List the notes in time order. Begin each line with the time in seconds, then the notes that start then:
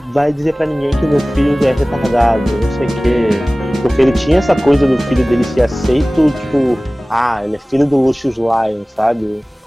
0.52 C5
0.91 C#2 C#3 G#3 C4 C#4 F4 G#4 C#5 D#5, kick, closed hi-hat
1.18 snare, closed hi-hat
1.27 C4 F4 G#4 C5
1.35 C2 C#5, kick, closed hi-hat
1.61 G#1, snare, closed hi-hat
1.69 C4 F4 G#4 C#5
1.77 F1 G#3 C#4 F4 B4, kick, closed hi-hat
1.91 B3 F4 G#4 C#5
2.04 snare, closed hi-hat
2.20 B1, kick, closed hi-hat
2.33 B3 F4 G#4 C#5
2.46 C2 A#4, kick, snare, closed hi-hat
2.62 C#2 C#3 F#3 A#3 C#4 F4 F#4 A#4 C#5, kick, closed hi-hat
2.88 snare, closed hi-hat
2.97 A#3 F4 F#4 C#5
3.04 D#2, kick, closed hi-hat
3.31 F2, snare, closed hi-hat
3.39 A#3 F4 F#4 D#5
3.46 C#2, kick, closed hi-hat
3.59 A#3 F4 F#4 C5
3.73 snare, closed hi-hat
3.88 D#2 C#5, kick, closed hi-hat
4.02 A#3 F4 F#4 C#5
4.15 kick, snare, closed hi-hat
4.31 D#2 D#3 F#3 A#3 C#4 D#4 F#4 A#4 C#5 F5, kick, closed hi-hat
4.57 snare, closed hi-hat
4.64 A#3 D#4 F#4 A#4
4.73 C2 D#5, kick, closed hi-hat
4.99 C#2, snare, closed hi-hat
5.07 A#3 D#4 F#4 C5
5.16 D#2 C#5, kick, closed hi-hat
5.28 A#3 D#4 F#4 C5
5.42 snare, closed hi-hat
5.58 F#1, kick, closed hi-hat
5.71 A#3 D#4 F#4 G#4
5.84 G1 C5, kick, snare, closed hi-hat
6.00 G#1 G#2 F#3 G#3 C4 D#4 F#4 G#4 C5, kick, snare
6.14 snare
6.27 snare
6.34 G#3 D#4 F#4 D#5, snare
6.43 D#2, high tom
6.56 high tom
6.69 high tom
6.76 G#3 D#4 F#4 G#4, mid tom
6.85 C2, kick, mid tom
6.98 G#3 D#4 F#4 D#5, mid tom
7.11 mid tom
7.19 mid tom
7.27 F#1, kick, mid tom
7.40 G#3 D#4 F#4 A#4, floor tom
7.54 G1, floor tom
7.62 floor tom